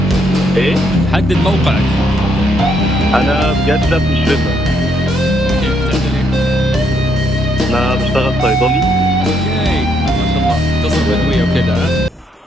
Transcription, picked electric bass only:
0.00 0.89 F#1 loud
0.94 1.32 C1 medium
1.35 1.74 D#1 loud
1.77 2.35 C1 loud
2.39 2.58 C#1 loud
2.60 2.79 F#1 loud
2.81 3.00 C1 loud
3.01 3.39 C#1 loud
3.42 3.81 C1 loud
3.83 4.42 D#1 medium
4.46 4.65 C1 medium
4.67 5.25 F1 medium
5.28 5.48 C1 medium
5.50 8.79 C1 medium
8.83 9.62 F#1 medium
9.66 10.05 D#1 medium
10.08 10.47 C1 loud
10.50 11.09 D#1 loud
11.13 11.32 C1 medium
11.33 11.92 F1 loud
11.97 12.08 C1 medium

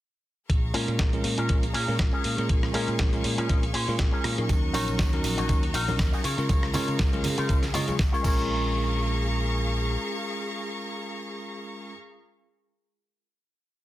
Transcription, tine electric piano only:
0.74 1.10 G#3 medium
0.74 1.10 C#4 medium
0.74 1.10 F4 medium
0.74 1.10 A#4 medium
1.13 1.47 G#3 medium
1.13 1.47 C#4 medium
1.13 1.47 F4 medium
1.13 1.47 A#4 medium
1.49 1.63 G#3 medium
1.49 1.63 C#4 medium
1.49 1.63 F4 medium
1.49 1.64 A#4 medium
1.88 2.35 G#3 medium
1.88 2.35 C#4 medium
1.88 2.35 F4 medium
1.88 2.35 A#4 medium
2.38 2.71 G#3 medium
2.38 2.72 C#4 medium
2.38 2.72 F4 medium
2.38 2.72 A#4 medium
2.74 3.10 G#3 medium
2.74 3.10 C#4 medium
2.74 3.10 F4 medium
2.74 3.10 A#4 loud
3.13 3.46 G#3 medium
3.13 3.47 C#4 medium
3.13 3.47 F4 medium
3.13 3.47 A#4 medium
3.49 3.63 G#3 medium
3.49 3.63 C#4 medium
3.49 3.63 F4 medium
3.49 3.64 A#4 medium
3.88 4.35 G#3 medium
3.88 4.35 C#4 medium
3.88 4.35 F4 medium
3.88 4.35 A#4 medium
4.38 4.72 F#3 medium
4.38 4.72 C#4 medium
4.38 4.72 D#4 medium
4.38 4.72 A#4 medium
4.74 5.09 F#3 medium
4.74 5.10 C#4 medium
4.74 5.10 D#4 medium
4.74 5.10 A#4 loud
5.13 5.46 F#3 medium
5.13 5.47 C#4 medium
5.13 5.47 D#4 medium
5.13 5.47 A#4 medium
5.49 5.63 F#3 medium
5.49 5.63 C#4 medium
5.49 5.63 D#4 medium
5.49 5.64 A#4 medium
5.88 6.23 F#3 medium
5.88 6.23 C#4 medium
5.88 6.23 D#4 medium
5.88 6.23 A#4 medium
6.38 6.72 G#3 medium
6.38 6.72 C#4 medium
6.38 6.72 F4 medium
6.38 6.72 A#4 medium
6.74 7.10 G#3 medium
6.74 7.10 C#4 medium
6.74 7.10 F4 medium
6.74 7.10 A#4 loud
7.13 7.46 G#3 medium
7.13 7.47 C#4 medium
7.13 7.47 F4 medium
7.13 7.47 A#4 medium
7.49 7.63 G#3 medium
7.49 7.63 C#4 medium
7.49 7.63 F4 medium
7.49 7.64 A#4 medium
7.74 7.85 G#3 medium
7.74 7.85 C#4 medium
7.74 7.85 F4 medium
7.74 7.85 D#5 medium
7.88 7.99 G#3 medium
7.88 7.99 C#4 medium
7.88 7.99 F4 medium
7.88 8.00 G#4 medium
8.13 8.21 G#3 medium
8.13 8.22 C#4 medium
8.13 8.23 F4 medium
8.13 8.25 A#4 medium
8.23 11.92 G#3 medium
8.23 11.93 C#4 medium
8.23 11.94 F4 medium
8.23 11.95 A#4 medium

